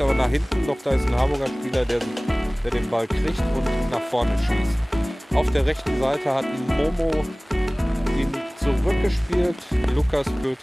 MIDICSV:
0, 0, Header, 1, 5, 480
1, 0, Start_track
1, 0, Key_signature, 2, "minor"
1, 0, Tempo, 550459
1, 72, Time_signature, 4, 2, 24, 8
1, 9107, End_track
2, 0, Start_track
2, 0, Title_t, "Alto saxophone"
2, 0, Program_c, 0, 65
2, 80, Note_on_c, 0, 69, 110
2, 195, Note_off_c, 0, 69, 0
2, 460, Note_on_c, 0, 66, 76
2, 660, Note_off_c, 0, 66, 0
2, 805, Note_on_c, 0, 69, 78
2, 1003, Note_off_c, 0, 69, 0
2, 1046, Note_on_c, 0, 66, 81
2, 1158, Note_off_c, 0, 66, 0
2, 1423, Note_on_c, 0, 66, 70
2, 1504, Note_off_c, 0, 66, 0
2, 2006, Note_on_c, 0, 64, 114
2, 2118, Note_off_c, 0, 64, 0
2, 2383, Note_on_c, 0, 66, 77
2, 2463, Note_off_c, 0, 66, 0
2, 2723, Note_on_c, 0, 66, 78
2, 2836, Note_off_c, 0, 66, 0
2, 3204, Note_on_c, 0, 66, 83
2, 3317, Note_off_c, 0, 66, 0
2, 3444, Note_on_c, 0, 64, 88
2, 3557, Note_off_c, 0, 64, 0
2, 3685, Note_on_c, 0, 64, 84
2, 3798, Note_off_c, 0, 64, 0
2, 3926, Note_on_c, 0, 66, 109
2, 4038, Note_off_c, 0, 66, 0
2, 4304, Note_on_c, 0, 64, 75
2, 4384, Note_off_c, 0, 64, 0
2, 4646, Note_on_c, 0, 66, 87
2, 4758, Note_off_c, 0, 66, 0
2, 5123, Note_on_c, 0, 66, 80
2, 5237, Note_off_c, 0, 66, 0
2, 5365, Note_on_c, 0, 66, 80
2, 5478, Note_off_c, 0, 66, 0
2, 5603, Note_on_c, 0, 64, 79
2, 5717, Note_off_c, 0, 64, 0
2, 5843, Note_on_c, 0, 64, 120
2, 5956, Note_off_c, 0, 64, 0
2, 6222, Note_on_c, 0, 66, 82
2, 6303, Note_off_c, 0, 66, 0
2, 6565, Note_on_c, 0, 66, 93
2, 6678, Note_off_c, 0, 66, 0
2, 7044, Note_on_c, 0, 66, 87
2, 7157, Note_off_c, 0, 66, 0
2, 7283, Note_on_c, 0, 64, 92
2, 7397, Note_off_c, 0, 64, 0
2, 7525, Note_on_c, 0, 64, 83
2, 7638, Note_off_c, 0, 64, 0
2, 7762, Note_on_c, 0, 66, 102
2, 7876, Note_off_c, 0, 66, 0
2, 8143, Note_on_c, 0, 64, 74
2, 8223, Note_off_c, 0, 64, 0
2, 8483, Note_on_c, 0, 66, 86
2, 8597, Note_off_c, 0, 66, 0
2, 9107, End_track
3, 0, Start_track
3, 0, Title_t, "Tine electric piano"
3, 0, Program_c, 1, 4
3, 68, Note_on_c, 1, 57, 92
3, 71, Note_on_c, 1, 61, 84
3, 72, Note_on_c, 1, 64, 85
3, 74, Note_on_c, 1, 66, 100
3, 247, Note_off_c, 1, 57, 0
3, 248, Note_off_c, 1, 61, 0
3, 249, Note_off_c, 1, 64, 0
3, 250, Note_off_c, 1, 66, 0
3, 448, Note_on_c, 1, 57, 76
3, 449, Note_on_c, 1, 61, 74
3, 451, Note_on_c, 1, 64, 72
3, 453, Note_on_c, 1, 66, 85
3, 602, Note_off_c, 1, 57, 0
3, 603, Note_off_c, 1, 61, 0
3, 604, Note_off_c, 1, 64, 0
3, 605, Note_off_c, 1, 66, 0
3, 789, Note_on_c, 1, 57, 76
3, 791, Note_on_c, 1, 59, 71
3, 793, Note_on_c, 1, 62, 70
3, 794, Note_on_c, 1, 66, 83
3, 967, Note_off_c, 1, 57, 0
3, 968, Note_off_c, 1, 59, 0
3, 969, Note_off_c, 1, 62, 0
3, 970, Note_off_c, 1, 66, 0
3, 1270, Note_on_c, 1, 57, 80
3, 1272, Note_on_c, 1, 59, 70
3, 1274, Note_on_c, 1, 62, 75
3, 1275, Note_on_c, 1, 66, 90
3, 1448, Note_off_c, 1, 57, 0
3, 1449, Note_off_c, 1, 59, 0
3, 1450, Note_off_c, 1, 62, 0
3, 1450, Note_off_c, 1, 66, 0
3, 1751, Note_on_c, 1, 57, 81
3, 1752, Note_on_c, 1, 59, 75
3, 1754, Note_on_c, 1, 62, 77
3, 1756, Note_on_c, 1, 66, 89
3, 1975, Note_off_c, 1, 57, 0
3, 1976, Note_off_c, 1, 59, 0
3, 1977, Note_off_c, 1, 62, 0
3, 1978, Note_off_c, 1, 66, 0
3, 1991, Note_on_c, 1, 54, 89
3, 1993, Note_on_c, 1, 57, 83
3, 1995, Note_on_c, 1, 62, 85
3, 1996, Note_on_c, 1, 66, 106
3, 2168, Note_off_c, 1, 54, 0
3, 2169, Note_off_c, 1, 57, 0
3, 2170, Note_off_c, 1, 62, 0
3, 2171, Note_off_c, 1, 66, 0
3, 2372, Note_on_c, 1, 54, 77
3, 2373, Note_on_c, 1, 57, 70
3, 2375, Note_on_c, 1, 62, 68
3, 2377, Note_on_c, 1, 66, 87
3, 2524, Note_off_c, 1, 54, 0
3, 2525, Note_off_c, 1, 57, 0
3, 2526, Note_off_c, 1, 62, 0
3, 2526, Note_off_c, 1, 66, 0
3, 2711, Note_on_c, 1, 54, 75
3, 2713, Note_on_c, 1, 57, 68
3, 2714, Note_on_c, 1, 62, 69
3, 2716, Note_on_c, 1, 66, 88
3, 2888, Note_off_c, 1, 54, 0
3, 2889, Note_off_c, 1, 57, 0
3, 2890, Note_off_c, 1, 62, 0
3, 2891, Note_off_c, 1, 66, 0
3, 2952, Note_on_c, 1, 52, 103
3, 2953, Note_on_c, 1, 57, 90
3, 2955, Note_on_c, 1, 59, 91
3, 2957, Note_on_c, 1, 64, 108
3, 3176, Note_off_c, 1, 52, 0
3, 3176, Note_off_c, 1, 57, 0
3, 3177, Note_off_c, 1, 59, 0
3, 3178, Note_off_c, 1, 64, 0
3, 3191, Note_on_c, 1, 52, 81
3, 3192, Note_on_c, 1, 57, 76
3, 3194, Note_on_c, 1, 59, 74
3, 3196, Note_on_c, 1, 64, 90
3, 3368, Note_off_c, 1, 52, 0
3, 3369, Note_off_c, 1, 57, 0
3, 3370, Note_off_c, 1, 59, 0
3, 3371, Note_off_c, 1, 64, 0
3, 3670, Note_on_c, 1, 54, 79
3, 3672, Note_on_c, 1, 57, 73
3, 3674, Note_on_c, 1, 61, 75
3, 3676, Note_on_c, 1, 64, 85
3, 3848, Note_off_c, 1, 54, 0
3, 3849, Note_off_c, 1, 57, 0
3, 3850, Note_off_c, 1, 61, 0
3, 3851, Note_off_c, 1, 64, 0
3, 3913, Note_on_c, 1, 54, 92
3, 3914, Note_on_c, 1, 57, 88
3, 3915, Note_on_c, 1, 61, 85
3, 3918, Note_on_c, 1, 64, 101
3, 4089, Note_off_c, 1, 54, 0
3, 4090, Note_off_c, 1, 57, 0
3, 4090, Note_off_c, 1, 61, 0
3, 4092, Note_off_c, 1, 64, 0
3, 4292, Note_on_c, 1, 54, 79
3, 4293, Note_on_c, 1, 57, 70
3, 4294, Note_on_c, 1, 61, 72
3, 4297, Note_on_c, 1, 64, 86
3, 4444, Note_off_c, 1, 54, 0
3, 4445, Note_off_c, 1, 57, 0
3, 4445, Note_off_c, 1, 61, 0
3, 4447, Note_off_c, 1, 64, 0
3, 4632, Note_on_c, 1, 57, 74
3, 4633, Note_on_c, 1, 59, 70
3, 4635, Note_on_c, 1, 62, 74
3, 4637, Note_on_c, 1, 66, 85
3, 4809, Note_off_c, 1, 57, 0
3, 4809, Note_off_c, 1, 59, 0
3, 4810, Note_off_c, 1, 62, 0
3, 4811, Note_off_c, 1, 66, 0
3, 5110, Note_on_c, 1, 57, 83
3, 5112, Note_on_c, 1, 59, 77
3, 5113, Note_on_c, 1, 62, 76
3, 5115, Note_on_c, 1, 66, 89
3, 5288, Note_off_c, 1, 57, 0
3, 5289, Note_off_c, 1, 59, 0
3, 5289, Note_off_c, 1, 62, 0
3, 5290, Note_off_c, 1, 66, 0
3, 5590, Note_on_c, 1, 57, 81
3, 5591, Note_on_c, 1, 59, 75
3, 5593, Note_on_c, 1, 62, 76
3, 5595, Note_on_c, 1, 66, 93
3, 5815, Note_off_c, 1, 57, 0
3, 5815, Note_off_c, 1, 59, 0
3, 5816, Note_off_c, 1, 62, 0
3, 5817, Note_off_c, 1, 66, 0
3, 5830, Note_on_c, 1, 54, 93
3, 5832, Note_on_c, 1, 57, 83
3, 5833, Note_on_c, 1, 62, 83
3, 5835, Note_on_c, 1, 66, 102
3, 6008, Note_off_c, 1, 54, 0
3, 6009, Note_off_c, 1, 57, 0
3, 6009, Note_off_c, 1, 62, 0
3, 6010, Note_off_c, 1, 66, 0
3, 6210, Note_on_c, 1, 54, 76
3, 6212, Note_on_c, 1, 57, 71
3, 6213, Note_on_c, 1, 62, 70
3, 6215, Note_on_c, 1, 66, 84
3, 6363, Note_off_c, 1, 54, 0
3, 6364, Note_off_c, 1, 57, 0
3, 6365, Note_off_c, 1, 62, 0
3, 6366, Note_off_c, 1, 66, 0
3, 6548, Note_on_c, 1, 54, 77
3, 6551, Note_on_c, 1, 57, 68
3, 6552, Note_on_c, 1, 62, 71
3, 6554, Note_on_c, 1, 66, 85
3, 6727, Note_off_c, 1, 54, 0
3, 6728, Note_off_c, 1, 57, 0
3, 6729, Note_off_c, 1, 62, 0
3, 6729, Note_off_c, 1, 66, 0
3, 6788, Note_on_c, 1, 52, 97
3, 6790, Note_on_c, 1, 57, 93
3, 6792, Note_on_c, 1, 59, 89
3, 6793, Note_on_c, 1, 64, 109
3, 7014, Note_off_c, 1, 52, 0
3, 7015, Note_off_c, 1, 57, 0
3, 7016, Note_off_c, 1, 59, 0
3, 7016, Note_off_c, 1, 64, 0
3, 7030, Note_on_c, 1, 52, 84
3, 7032, Note_on_c, 1, 57, 73
3, 7032, Note_on_c, 1, 59, 76
3, 7035, Note_on_c, 1, 64, 91
3, 7208, Note_off_c, 1, 52, 0
3, 7209, Note_off_c, 1, 57, 0
3, 7209, Note_off_c, 1, 59, 0
3, 7210, Note_off_c, 1, 64, 0
3, 7512, Note_on_c, 1, 54, 82
3, 7512, Note_on_c, 1, 57, 78
3, 7514, Note_on_c, 1, 61, 75
3, 7516, Note_on_c, 1, 64, 90
3, 7689, Note_off_c, 1, 54, 0
3, 7689, Note_off_c, 1, 57, 0
3, 7690, Note_off_c, 1, 61, 0
3, 7691, Note_off_c, 1, 64, 0
3, 7751, Note_on_c, 1, 54, 95
3, 7752, Note_on_c, 1, 57, 83
3, 7753, Note_on_c, 1, 61, 81
3, 7755, Note_on_c, 1, 64, 103
3, 7928, Note_off_c, 1, 54, 0
3, 7928, Note_off_c, 1, 57, 0
3, 7929, Note_off_c, 1, 61, 0
3, 7930, Note_off_c, 1, 64, 0
3, 8129, Note_on_c, 1, 54, 81
3, 8131, Note_on_c, 1, 57, 72
3, 8133, Note_on_c, 1, 61, 71
3, 8135, Note_on_c, 1, 64, 83
3, 8283, Note_off_c, 1, 54, 0
3, 8283, Note_off_c, 1, 57, 0
3, 8285, Note_off_c, 1, 61, 0
3, 8286, Note_off_c, 1, 64, 0
3, 8471, Note_on_c, 1, 57, 78
3, 8473, Note_on_c, 1, 59, 71
3, 8474, Note_on_c, 1, 62, 71
3, 8476, Note_on_c, 1, 66, 85
3, 8648, Note_off_c, 1, 57, 0
3, 8649, Note_off_c, 1, 59, 0
3, 8650, Note_off_c, 1, 62, 0
3, 8651, Note_off_c, 1, 66, 0
3, 8953, Note_on_c, 1, 57, 79
3, 8954, Note_on_c, 1, 59, 70
3, 8955, Note_on_c, 1, 62, 74
3, 8957, Note_on_c, 1, 66, 88
3, 9107, Note_off_c, 1, 57, 0
3, 9107, Note_off_c, 1, 59, 0
3, 9107, Note_off_c, 1, 62, 0
3, 9107, Note_off_c, 1, 66, 0
3, 9107, End_track
4, 0, Start_track
4, 0, Title_t, "Sub bass"
4, 0, Program_c, 2, 38
4, 0, Note_on_c, 2, 33, 105
4, 374, Note_off_c, 2, 33, 0
4, 450, Note_on_c, 2, 33, 92
4, 539, Note_off_c, 2, 33, 0
4, 792, Note_on_c, 2, 35, 98
4, 1125, Note_off_c, 2, 35, 0
4, 1992, Note_on_c, 2, 26, 110
4, 2325, Note_off_c, 2, 26, 0
4, 2371, Note_on_c, 2, 30, 81
4, 2460, Note_off_c, 2, 30, 0
4, 2712, Note_on_c, 2, 30, 95
4, 2923, Note_off_c, 2, 30, 0
4, 2951, Note_on_c, 2, 28, 99
4, 3373, Note_off_c, 2, 28, 0
4, 3673, Note_on_c, 2, 33, 103
4, 4216, Note_off_c, 2, 33, 0
4, 4292, Note_on_c, 2, 33, 94
4, 4380, Note_off_c, 2, 33, 0
4, 4633, Note_on_c, 2, 35, 100
4, 4965, Note_off_c, 2, 35, 0
4, 5832, Note_on_c, 2, 26, 113
4, 6165, Note_off_c, 2, 26, 0
4, 6211, Note_on_c, 2, 30, 85
4, 6300, Note_off_c, 2, 30, 0
4, 6552, Note_on_c, 2, 30, 93
4, 6763, Note_off_c, 2, 30, 0
4, 6791, Note_on_c, 2, 28, 102
4, 7213, Note_off_c, 2, 28, 0
4, 7512, Note_on_c, 2, 33, 105
4, 8055, Note_off_c, 2, 33, 0
4, 8131, Note_on_c, 2, 33, 95
4, 8220, Note_off_c, 2, 33, 0
4, 8472, Note_on_c, 2, 35, 106
4, 8805, Note_off_c, 2, 35, 0
4, 9107, End_track
5, 0, Start_track
5, 0, Title_t, "Drums"
5, 72, Note_on_c, 9, 82, 66
5, 159, Note_off_c, 9, 82, 0
5, 209, Note_on_c, 9, 82, 54
5, 296, Note_off_c, 9, 82, 0
5, 313, Note_on_c, 9, 46, 45
5, 313, Note_on_c, 9, 82, 44
5, 400, Note_off_c, 9, 46, 0
5, 400, Note_off_c, 9, 82, 0
5, 452, Note_on_c, 9, 37, 100
5, 452, Note_on_c, 9, 82, 53
5, 455, Note_on_c, 9, 26, 81
5, 539, Note_off_c, 9, 37, 0
5, 539, Note_off_c, 9, 82, 0
5, 543, Note_off_c, 9, 26, 0
5, 552, Note_on_c, 9, 82, 78
5, 639, Note_off_c, 9, 82, 0
5, 691, Note_on_c, 9, 82, 62
5, 778, Note_off_c, 9, 82, 0
5, 792, Note_on_c, 9, 36, 102
5, 793, Note_on_c, 9, 82, 60
5, 879, Note_off_c, 9, 36, 0
5, 880, Note_off_c, 9, 82, 0
5, 932, Note_on_c, 9, 82, 50
5, 936, Note_on_c, 9, 37, 87
5, 939, Note_on_c, 9, 26, 72
5, 1019, Note_off_c, 9, 82, 0
5, 1023, Note_off_c, 9, 37, 0
5, 1027, Note_off_c, 9, 26, 0
5, 1031, Note_on_c, 9, 36, 98
5, 1032, Note_on_c, 9, 38, 56
5, 1033, Note_on_c, 9, 82, 85
5, 1118, Note_off_c, 9, 36, 0
5, 1119, Note_off_c, 9, 38, 0
5, 1121, Note_off_c, 9, 82, 0
5, 1171, Note_on_c, 9, 38, 55
5, 1173, Note_on_c, 9, 82, 55
5, 1259, Note_off_c, 9, 38, 0
5, 1260, Note_off_c, 9, 82, 0
5, 1273, Note_on_c, 9, 38, 73
5, 1274, Note_on_c, 9, 82, 63
5, 1360, Note_off_c, 9, 38, 0
5, 1361, Note_off_c, 9, 82, 0
5, 1413, Note_on_c, 9, 82, 55
5, 1501, Note_off_c, 9, 82, 0
5, 1512, Note_on_c, 9, 36, 102
5, 1513, Note_on_c, 9, 38, 89
5, 1514, Note_on_c, 9, 82, 71
5, 1600, Note_off_c, 9, 36, 0
5, 1600, Note_off_c, 9, 38, 0
5, 1602, Note_off_c, 9, 82, 0
5, 1651, Note_on_c, 9, 38, 77
5, 1651, Note_on_c, 9, 82, 54
5, 1739, Note_off_c, 9, 38, 0
5, 1739, Note_off_c, 9, 82, 0
5, 1752, Note_on_c, 9, 38, 101
5, 1754, Note_on_c, 9, 82, 56
5, 1839, Note_off_c, 9, 38, 0
5, 1841, Note_off_c, 9, 82, 0
5, 1891, Note_on_c, 9, 38, 93
5, 1893, Note_on_c, 9, 82, 55
5, 1978, Note_off_c, 9, 38, 0
5, 1980, Note_off_c, 9, 82, 0
5, 1991, Note_on_c, 9, 82, 64
5, 1992, Note_on_c, 9, 36, 115
5, 2079, Note_off_c, 9, 36, 0
5, 2079, Note_off_c, 9, 82, 0
5, 2128, Note_on_c, 9, 82, 54
5, 2215, Note_off_c, 9, 82, 0
5, 2233, Note_on_c, 9, 82, 46
5, 2321, Note_off_c, 9, 82, 0
5, 2371, Note_on_c, 9, 37, 102
5, 2372, Note_on_c, 9, 82, 51
5, 2375, Note_on_c, 9, 26, 80
5, 2459, Note_off_c, 9, 37, 0
5, 2459, Note_off_c, 9, 82, 0
5, 2462, Note_off_c, 9, 26, 0
5, 2471, Note_on_c, 9, 82, 78
5, 2558, Note_off_c, 9, 82, 0
5, 2611, Note_on_c, 9, 82, 61
5, 2698, Note_off_c, 9, 82, 0
5, 2706, Note_on_c, 9, 37, 102
5, 2709, Note_on_c, 9, 26, 80
5, 2712, Note_on_c, 9, 36, 103
5, 2713, Note_on_c, 9, 82, 63
5, 2793, Note_off_c, 9, 37, 0
5, 2796, Note_off_c, 9, 26, 0
5, 2799, Note_off_c, 9, 36, 0
5, 2800, Note_off_c, 9, 82, 0
5, 2853, Note_on_c, 9, 82, 49
5, 2857, Note_on_c, 9, 37, 90
5, 2860, Note_on_c, 9, 26, 67
5, 2940, Note_off_c, 9, 82, 0
5, 2944, Note_off_c, 9, 37, 0
5, 2947, Note_off_c, 9, 26, 0
5, 2951, Note_on_c, 9, 36, 96
5, 2953, Note_on_c, 9, 82, 81
5, 3038, Note_off_c, 9, 36, 0
5, 3040, Note_off_c, 9, 82, 0
5, 3092, Note_on_c, 9, 82, 58
5, 3179, Note_off_c, 9, 82, 0
5, 3193, Note_on_c, 9, 37, 98
5, 3193, Note_on_c, 9, 46, 61
5, 3193, Note_on_c, 9, 82, 62
5, 3196, Note_on_c, 9, 26, 79
5, 3280, Note_off_c, 9, 37, 0
5, 3280, Note_off_c, 9, 46, 0
5, 3280, Note_off_c, 9, 82, 0
5, 3283, Note_off_c, 9, 26, 0
5, 3331, Note_on_c, 9, 82, 58
5, 3418, Note_off_c, 9, 82, 0
5, 3430, Note_on_c, 9, 37, 97
5, 3433, Note_on_c, 9, 26, 74
5, 3433, Note_on_c, 9, 82, 74
5, 3517, Note_off_c, 9, 37, 0
5, 3521, Note_off_c, 9, 26, 0
5, 3521, Note_off_c, 9, 82, 0
5, 3571, Note_on_c, 9, 82, 52
5, 3658, Note_off_c, 9, 82, 0
5, 3673, Note_on_c, 9, 82, 54
5, 3760, Note_off_c, 9, 82, 0
5, 3813, Note_on_c, 9, 82, 55
5, 3900, Note_off_c, 9, 82, 0
5, 3912, Note_on_c, 9, 82, 67
5, 4000, Note_off_c, 9, 82, 0
5, 4050, Note_on_c, 9, 82, 57
5, 4137, Note_off_c, 9, 82, 0
5, 4154, Note_on_c, 9, 82, 44
5, 4242, Note_off_c, 9, 82, 0
5, 4293, Note_on_c, 9, 37, 103
5, 4293, Note_on_c, 9, 82, 53
5, 4297, Note_on_c, 9, 26, 81
5, 4380, Note_off_c, 9, 37, 0
5, 4380, Note_off_c, 9, 82, 0
5, 4384, Note_off_c, 9, 26, 0
5, 4393, Note_on_c, 9, 82, 82
5, 4480, Note_off_c, 9, 82, 0
5, 4532, Note_on_c, 9, 82, 63
5, 4619, Note_off_c, 9, 82, 0
5, 4633, Note_on_c, 9, 36, 101
5, 4634, Note_on_c, 9, 82, 64
5, 4720, Note_off_c, 9, 36, 0
5, 4721, Note_off_c, 9, 82, 0
5, 4773, Note_on_c, 9, 82, 50
5, 4777, Note_on_c, 9, 37, 86
5, 4780, Note_on_c, 9, 26, 73
5, 4860, Note_off_c, 9, 82, 0
5, 4864, Note_off_c, 9, 37, 0
5, 4868, Note_off_c, 9, 26, 0
5, 4872, Note_on_c, 9, 36, 93
5, 4874, Note_on_c, 9, 82, 85
5, 4959, Note_off_c, 9, 36, 0
5, 4961, Note_off_c, 9, 82, 0
5, 5014, Note_on_c, 9, 82, 57
5, 5101, Note_off_c, 9, 82, 0
5, 5111, Note_on_c, 9, 36, 89
5, 5113, Note_on_c, 9, 37, 102
5, 5113, Note_on_c, 9, 46, 59
5, 5113, Note_on_c, 9, 82, 61
5, 5117, Note_on_c, 9, 26, 80
5, 5198, Note_off_c, 9, 36, 0
5, 5200, Note_off_c, 9, 37, 0
5, 5200, Note_off_c, 9, 46, 0
5, 5200, Note_off_c, 9, 82, 0
5, 5204, Note_off_c, 9, 26, 0
5, 5252, Note_on_c, 9, 82, 57
5, 5339, Note_off_c, 9, 82, 0
5, 5350, Note_on_c, 9, 37, 90
5, 5353, Note_on_c, 9, 26, 71
5, 5353, Note_on_c, 9, 82, 74
5, 5437, Note_off_c, 9, 37, 0
5, 5440, Note_off_c, 9, 26, 0
5, 5440, Note_off_c, 9, 82, 0
5, 5491, Note_on_c, 9, 82, 56
5, 5579, Note_off_c, 9, 82, 0
5, 5594, Note_on_c, 9, 82, 56
5, 5681, Note_off_c, 9, 82, 0
5, 5733, Note_on_c, 9, 82, 53
5, 5821, Note_off_c, 9, 82, 0
5, 5832, Note_on_c, 9, 36, 116
5, 5832, Note_on_c, 9, 82, 67
5, 5919, Note_off_c, 9, 36, 0
5, 5919, Note_off_c, 9, 82, 0
5, 5968, Note_on_c, 9, 82, 53
5, 6055, Note_off_c, 9, 82, 0
5, 6072, Note_on_c, 9, 82, 42
5, 6160, Note_off_c, 9, 82, 0
5, 6212, Note_on_c, 9, 37, 103
5, 6212, Note_on_c, 9, 82, 53
5, 6215, Note_on_c, 9, 26, 81
5, 6299, Note_off_c, 9, 37, 0
5, 6299, Note_off_c, 9, 82, 0
5, 6302, Note_off_c, 9, 26, 0
5, 6312, Note_on_c, 9, 82, 78
5, 6400, Note_off_c, 9, 82, 0
5, 6451, Note_on_c, 9, 82, 61
5, 6539, Note_off_c, 9, 82, 0
5, 6546, Note_on_c, 9, 37, 106
5, 6549, Note_on_c, 9, 26, 85
5, 6552, Note_on_c, 9, 36, 102
5, 6553, Note_on_c, 9, 82, 61
5, 6633, Note_off_c, 9, 37, 0
5, 6636, Note_off_c, 9, 26, 0
5, 6639, Note_off_c, 9, 36, 0
5, 6640, Note_off_c, 9, 82, 0
5, 6691, Note_on_c, 9, 82, 49
5, 6695, Note_on_c, 9, 37, 88
5, 6699, Note_on_c, 9, 26, 74
5, 6778, Note_off_c, 9, 82, 0
5, 6782, Note_off_c, 9, 37, 0
5, 6786, Note_off_c, 9, 26, 0
5, 6791, Note_on_c, 9, 36, 95
5, 6793, Note_on_c, 9, 82, 88
5, 6878, Note_off_c, 9, 36, 0
5, 6881, Note_off_c, 9, 82, 0
5, 6932, Note_on_c, 9, 82, 55
5, 7019, Note_off_c, 9, 82, 0
5, 7032, Note_on_c, 9, 37, 96
5, 7032, Note_on_c, 9, 46, 61
5, 7032, Note_on_c, 9, 82, 63
5, 7035, Note_on_c, 9, 26, 80
5, 7119, Note_off_c, 9, 37, 0
5, 7119, Note_off_c, 9, 46, 0
5, 7119, Note_off_c, 9, 82, 0
5, 7122, Note_off_c, 9, 26, 0
5, 7171, Note_on_c, 9, 82, 56
5, 7258, Note_off_c, 9, 82, 0
5, 7269, Note_on_c, 9, 37, 92
5, 7273, Note_on_c, 9, 26, 72
5, 7273, Note_on_c, 9, 82, 73
5, 7356, Note_off_c, 9, 37, 0
5, 7360, Note_off_c, 9, 26, 0
5, 7360, Note_off_c, 9, 82, 0
5, 7410, Note_on_c, 9, 82, 55
5, 7497, Note_off_c, 9, 82, 0
5, 7512, Note_on_c, 9, 82, 57
5, 7600, Note_off_c, 9, 82, 0
5, 7653, Note_on_c, 9, 82, 53
5, 7740, Note_off_c, 9, 82, 0
5, 7750, Note_on_c, 9, 82, 70
5, 7838, Note_off_c, 9, 82, 0
5, 7889, Note_on_c, 9, 82, 53
5, 7976, Note_off_c, 9, 82, 0
5, 7994, Note_on_c, 9, 46, 46
5, 7994, Note_on_c, 9, 82, 44
5, 8081, Note_off_c, 9, 46, 0
5, 8081, Note_off_c, 9, 82, 0
5, 8132, Note_on_c, 9, 37, 102
5, 8132, Note_on_c, 9, 82, 53
5, 8136, Note_on_c, 9, 26, 81
5, 8220, Note_off_c, 9, 37, 0
5, 8220, Note_off_c, 9, 82, 0
5, 8223, Note_off_c, 9, 26, 0
5, 8233, Note_on_c, 9, 82, 76
5, 8320, Note_off_c, 9, 82, 0
5, 8372, Note_on_c, 9, 82, 59
5, 8459, Note_off_c, 9, 82, 0
5, 8472, Note_on_c, 9, 36, 101
5, 8474, Note_on_c, 9, 82, 61
5, 8559, Note_off_c, 9, 36, 0
5, 8561, Note_off_c, 9, 82, 0
5, 8612, Note_on_c, 9, 82, 52
5, 8616, Note_on_c, 9, 37, 87
5, 8620, Note_on_c, 9, 26, 68
5, 8700, Note_off_c, 9, 82, 0
5, 8704, Note_off_c, 9, 37, 0
5, 8707, Note_off_c, 9, 26, 0
5, 8711, Note_on_c, 9, 36, 96
5, 8712, Note_on_c, 9, 82, 87
5, 8798, Note_off_c, 9, 36, 0
5, 8800, Note_off_c, 9, 82, 0
5, 8853, Note_on_c, 9, 82, 58
5, 8940, Note_off_c, 9, 82, 0
5, 8950, Note_on_c, 9, 36, 88
5, 8952, Note_on_c, 9, 37, 98
5, 8952, Note_on_c, 9, 82, 60
5, 8956, Note_on_c, 9, 26, 78
5, 9037, Note_off_c, 9, 36, 0
5, 9039, Note_off_c, 9, 37, 0
5, 9039, Note_off_c, 9, 82, 0
5, 9043, Note_off_c, 9, 26, 0
5, 9107, End_track
0, 0, End_of_file